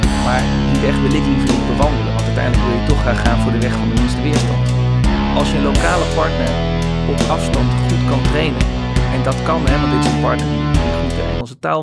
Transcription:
<<
  \new Staff \with { instrumentName = "Distorted electric guitar" } { \clef bass \time 4/4 \key cis \phrygian \tempo 4 = 84 cis,2~ cis,8 a,4 gis,8~ | gis,8 a,4 b,4. cis,4 | e,2~ e,8 b,4 b,8~ | b,8 b,4 d4. e,4 | }
  \new Staff \with { instrumentName = "Fingered electric bass" } { \clef bass \time 4/4 \key cis \phrygian cis,,2~ cis,,8 a,,4 gis,,8~ | gis,,8 a,,4 b,,4. cis,,4 | e,,2~ e,,8 b,,4 b,,8~ | b,,8 b,,4 d,4. e,,4 | }
  \new DrumStaff \with { instrumentName = "Drums" } \drummode { \time 4/4 <cymc bd>8 cymr8 cymr8 cymr8 <cymr sn>8 <bd cymr>8 cymr8 <bd cymr>8 | <bd cymr>8 <bd cymr>8 cymr8 <bd cymr>8 <cymr sn>8 cymr8 <bd cymr>8 cymr8 | <cymc bd>8 cymr8 cymr8 cymr8 <cymr sn>8 <bd cymr>8 cymr16 sn16 <bd cymr>8 | <bd cymr>8 <bd cymr>8 cymr8 <bd cymr>8 <cymr sn>8 cymr8 <bd cymr>8 cymr8 | }
>>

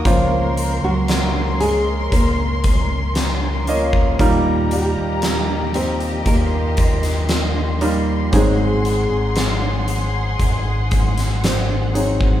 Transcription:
<<
  \new Staff \with { instrumentName = "String section" } { \time 4/4 \key ees \dorian \tempo 4 = 58 << { c'''1 | bes''2 c'''2~ | c'''1 | } \\ { <des' bes'>1 | <g' ees''>1 | <aes' ges''>1 | } >> }
  \new Staff \with { instrumentName = "Nylon-string guitar" } { \time 4/4 \key ees \dorian <f f'>8. <ges ges'>8. <aes aes'>8 <bes bes'>4. r8 | r8 <g g'>4 <c' c''>8 <bes bes'>2 | <aes aes'>2. <c' c''>4 | }
  \new Staff \with { instrumentName = "Grand piano" } { \time 4/4 \key ees \dorian <bes des' c'' f''>2 r4. <bes des' f' ees''>8 | <g bes ees' bes'>2 r4. <g bes ees' bes'>8 | <ges c' ees' aes'>2 r4. <ges c' ees' aes'>8 | }
  \new Staff \with { instrumentName = "Grand piano" } { \clef bass \time 4/4 \key ees \dorian des4. r2 r8 | bes,4. r2 r8 | <aes, ees>4. r2 r8 | }
  \new Staff \with { instrumentName = "Fingered electric bass" } { \clef bass \time 4/4 \key ees \dorian des,8. des,4~ des,16 des,2 | ees,8. ees,4~ ees,16 ees,2 | aes,,8. aes,,4~ aes,,16 aes,,2 | }
  \new DrumStaff \with { instrumentName = "Drums" } \drummode { \time 4/4 <hh bd>8 hh8 <hh sn>8 hh8 <hh bd>8 <hh bd>8 <hh sn>8 hh16 bd16 | <hh bd>8 hh8 <hh sn>8 hh16 hh16 <hh bd>8 <hh bd>16 <hh sn>16 <hh sn>8 hh8 | <hh bd>8 hh8 <hh sn>8 hh8 <hh bd>8 <hh bd>16 <hh sn>16 <hh sn>8 hh16 bd16 | }
>>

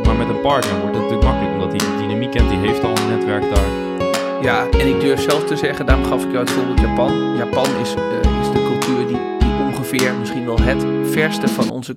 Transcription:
<<
  \new Staff \with { instrumentName = "Steel-string acoustic guitar" } { \time 4/4 \key cis \dorian \tempo 4 = 103 b'8. dis''8. cis''4 r4. | r8 gis'16 fis'4 gis'16 b'8. cis''8. b'8 | ais'8. gis'8. fis'4 r4. | gis'8. b'8. b'8 gis'8 gis'4 fis'8 |
gis'4 r2. | }
  \new Staff \with { instrumentName = "Twelve-string acoustic guitar" } { \time 4/4 \key cis \dorian <e gis cis' gis' b'>8 <cis' gis' b'>8 <gis cis' gis' b'>4 <e gis cis' gis' b'>4 <gis cis' gis' b'>8 <cis' gis' b'>8 | <fis cis' fis' gis'>8 <cis' fis' gis'>8 <fis cis' fis' gis'>8 <cis' fis' gis'>8 <fis cis' fis' gis'>4 <fis cis' fis' gis'>4 | <fis cis' fis' gis'>8 <cis' fis' gis'>8 <fis cis' fis' gis'>4 <fis cis' fis' gis'>4 <fis cis' fis' gis'>8 <cis gis b e' gis'>8~ | <cis gis b e' gis'>8 <b e' gis'>8 <gis b e' gis'>4 <cis gis b e' gis'>4 <gis b e' gis'>4 |
<cis gis b e' gis'>8 <b e' gis'>8 <gis b e' gis'>8 <b e' gis'>8 <cis gis b e' gis'>4 <gis b e' gis'>4 | }
  \new DrumStaff \with { instrumentName = "Drums" } \drummode { \time 4/4 bd4 hc4 bd4 hc4 | bd4 hc4 bd4 hc4 | bd4 hc4 bd4 hc8 bd8 | r4 hc4 bd4 hc4 |
bd4 hc4 bd4 r8 sn16 sn16 | }
>>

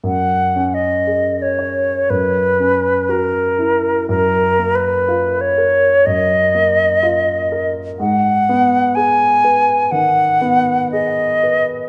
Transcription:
<<
  \new Staff \with { instrumentName = "Flute" } { \time 4/4 \key fis \major \tempo 4 = 60 \tuplet 3/2 { fis''4 dis''8~ dis''8 cis''4 } b'4 ais'4 | \tuplet 3/2 { ais'4 b'8~ b'8 cis''4 } dis''4. r8 | fis''4 gis''4 fis''4 dis''4 | }
  \new Staff \with { instrumentName = "Grand piano" } { \time 4/4 \key fis \major fis,8 cis'8 gis'8 cis''8 fis,8 cis'8 fis'8 e'8 | fis,8 ais8 eis'8 ais'8 fis,8 ais8 eis'8 ais'8 | gis,8 b8 gis'8 b'8 dis8 b8 gis'8 b'8 | }
>>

